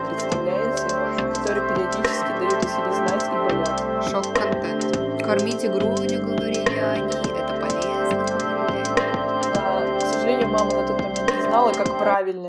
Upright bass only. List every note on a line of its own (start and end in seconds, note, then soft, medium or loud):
0.00 0.30 A1 loud
0.32 1.16 D2 loud
1.18 2.03 C2 loud
2.22 3.47 A1 medium
3.49 4.06 C2 loud
4.07 4.62 G2 medium
4.65 4.91 D2 medium
4.93 5.49 A1 medium
5.80 6.64 G1 loud
6.67 6.92 A1 loud
6.95 8.08 D2 loud
8.11 8.37 G1 loud
8.40 8.65 B1 medium
8.68 9.55 A1 medium
9.55 10.39 D2 loud
10.41 11.26 C2 loud
11.45 12.14 A1 medium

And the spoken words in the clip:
представляете? О, которые периодически дают о себе знать и болят. Шок-контент. Кормите грудью, говорили они, это полезно, говорили они. Да, к сожалению, мама на тот момент не знала, как правильно